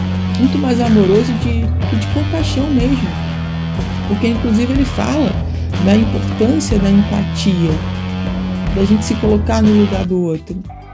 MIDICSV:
0, 0, Header, 1, 4, 480
1, 0, Start_track
1, 0, Key_signature, 1, "minor"
1, 0, Tempo, 978793
1, 1370, Time_signature, 4, 2, 24, 8
1, 4925, End_track
2, 0, Start_track
2, 0, Title_t, "Distorted electric guitar"
2, 0, Program_c, 0, 30
2, 0, Note_on_c, 0, 42, 105
2, 401, Note_off_c, 0, 42, 0
2, 410, Note_on_c, 0, 40, 108
2, 685, Note_off_c, 0, 40, 0
2, 694, Note_on_c, 0, 40, 75
2, 851, Note_off_c, 0, 40, 0
2, 890, Note_on_c, 0, 43, 100
2, 1364, Note_off_c, 0, 43, 0
2, 1369, Note_on_c, 0, 40, 101
2, 1844, Note_off_c, 0, 40, 0
2, 1850, Note_on_c, 0, 42, 95
2, 2324, Note_off_c, 0, 42, 0
2, 2328, Note_on_c, 0, 40, 105
2, 2604, Note_off_c, 0, 40, 0
2, 2613, Note_on_c, 0, 40, 74
2, 2771, Note_off_c, 0, 40, 0
2, 2807, Note_on_c, 0, 43, 106
2, 3281, Note_off_c, 0, 43, 0
2, 3283, Note_on_c, 0, 40, 100
2, 3761, Note_off_c, 0, 40, 0
2, 3765, Note_on_c, 0, 42, 103
2, 4242, Note_off_c, 0, 42, 0
2, 4248, Note_on_c, 0, 40, 99
2, 4524, Note_off_c, 0, 40, 0
2, 4533, Note_on_c, 0, 40, 74
2, 4690, Note_off_c, 0, 40, 0
2, 4725, Note_on_c, 0, 43, 97
2, 4925, Note_off_c, 0, 43, 0
2, 4925, End_track
3, 0, Start_track
3, 0, Title_t, "Picked electric bass"
3, 0, Program_c, 1, 34
3, 0, Note_on_c, 1, 30, 100
3, 389, Note_off_c, 1, 30, 0
3, 402, Note_on_c, 1, 28, 85
3, 670, Note_off_c, 1, 28, 0
3, 688, Note_on_c, 1, 28, 77
3, 874, Note_off_c, 1, 28, 0
3, 881, Note_on_c, 1, 31, 88
3, 1346, Note_off_c, 1, 31, 0
3, 1373, Note_on_c, 1, 28, 92
3, 1832, Note_off_c, 1, 28, 0
3, 1848, Note_on_c, 1, 30, 94
3, 2310, Note_off_c, 1, 30, 0
3, 2330, Note_on_c, 1, 28, 88
3, 2594, Note_off_c, 1, 28, 0
3, 2613, Note_on_c, 1, 28, 73
3, 2797, Note_off_c, 1, 28, 0
3, 2809, Note_on_c, 1, 31, 90
3, 3270, Note_off_c, 1, 31, 0
3, 3291, Note_on_c, 1, 28, 89
3, 3751, Note_off_c, 1, 28, 0
3, 3770, Note_on_c, 1, 30, 95
3, 4230, Note_off_c, 1, 30, 0
3, 4252, Note_on_c, 1, 28, 88
3, 4515, Note_off_c, 1, 28, 0
3, 4534, Note_on_c, 1, 28, 78
3, 4716, Note_off_c, 1, 28, 0
3, 4730, Note_on_c, 1, 31, 89
3, 4925, Note_off_c, 1, 31, 0
3, 4925, End_track
4, 0, Start_track
4, 0, Title_t, "Drums"
4, 213, Note_on_c, 9, 46, 67
4, 262, Note_off_c, 9, 46, 0
4, 416, Note_on_c, 9, 38, 69
4, 465, Note_off_c, 9, 38, 0
4, 556, Note_on_c, 9, 38, 56
4, 605, Note_off_c, 9, 38, 0
4, 697, Note_on_c, 9, 48, 80
4, 746, Note_off_c, 9, 48, 0
4, 796, Note_on_c, 9, 48, 73
4, 845, Note_off_c, 9, 48, 0
4, 895, Note_on_c, 9, 47, 80
4, 944, Note_off_c, 9, 47, 0
4, 1035, Note_on_c, 9, 45, 81
4, 1084, Note_off_c, 9, 45, 0
4, 1177, Note_on_c, 9, 43, 109
4, 1226, Note_off_c, 9, 43, 0
4, 1275, Note_on_c, 9, 43, 97
4, 1324, Note_off_c, 9, 43, 0
4, 1372, Note_on_c, 9, 36, 107
4, 1374, Note_on_c, 9, 43, 88
4, 1374, Note_on_c, 9, 49, 113
4, 1421, Note_off_c, 9, 36, 0
4, 1423, Note_off_c, 9, 43, 0
4, 1423, Note_off_c, 9, 49, 0
4, 1854, Note_on_c, 9, 43, 80
4, 1859, Note_on_c, 9, 38, 79
4, 1903, Note_off_c, 9, 43, 0
4, 1908, Note_off_c, 9, 38, 0
4, 2135, Note_on_c, 9, 43, 89
4, 2184, Note_off_c, 9, 43, 0
4, 2332, Note_on_c, 9, 36, 104
4, 2334, Note_on_c, 9, 47, 72
4, 2381, Note_off_c, 9, 36, 0
4, 2383, Note_off_c, 9, 47, 0
4, 2617, Note_on_c, 9, 43, 83
4, 2666, Note_off_c, 9, 43, 0
4, 2815, Note_on_c, 9, 38, 73
4, 2864, Note_off_c, 9, 38, 0
4, 2954, Note_on_c, 9, 43, 83
4, 3003, Note_off_c, 9, 43, 0
4, 3096, Note_on_c, 9, 47, 77
4, 3145, Note_off_c, 9, 47, 0
4, 3291, Note_on_c, 9, 36, 113
4, 3292, Note_on_c, 9, 43, 86
4, 3341, Note_off_c, 9, 36, 0
4, 3341, Note_off_c, 9, 43, 0
4, 3771, Note_on_c, 9, 43, 81
4, 3775, Note_on_c, 9, 38, 76
4, 3820, Note_off_c, 9, 43, 0
4, 3824, Note_off_c, 9, 38, 0
4, 4054, Note_on_c, 9, 43, 88
4, 4103, Note_off_c, 9, 43, 0
4, 4251, Note_on_c, 9, 36, 98
4, 4252, Note_on_c, 9, 47, 77
4, 4300, Note_off_c, 9, 36, 0
4, 4301, Note_off_c, 9, 47, 0
4, 4532, Note_on_c, 9, 43, 91
4, 4581, Note_off_c, 9, 43, 0
4, 4733, Note_on_c, 9, 38, 78
4, 4782, Note_off_c, 9, 38, 0
4, 4870, Note_on_c, 9, 43, 86
4, 4919, Note_off_c, 9, 43, 0
4, 4925, End_track
0, 0, End_of_file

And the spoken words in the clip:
muito mais amoroso e de, e de compaixão mesmo. Porque, inclusive, ele fala da importância da empatia, da gente se colocar no lugar do outro.